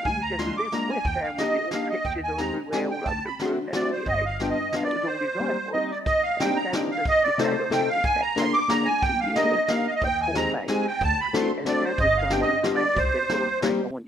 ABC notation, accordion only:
X:1
M:3/4
L:1/16
Q:1/4=181
K:Cm
V:1 name="Accordion"
a2 b2 c'2 d'2 b2 a2 | g2 f2 e4 f2 e2 | g2 a2 b2 z2 a2 g2 | =a2 =b2 c'2 z2 d2 c2 |
e2 f2 g e3 f d3 | c8 e2 d2 | e2 f2 g2 b2 g2 f2 | e2 d2 c4 g2 f2 |
a2 b2 c'2 d'2 b2 a2 | g2 f2 e4 f2 e/2 f/2 e | g2 a2 b2 z2 a2 g2 | =a2 =b2 c'2 z2 d2 c2 |
e2 f2 g e3 f d3 | c8 z4 |]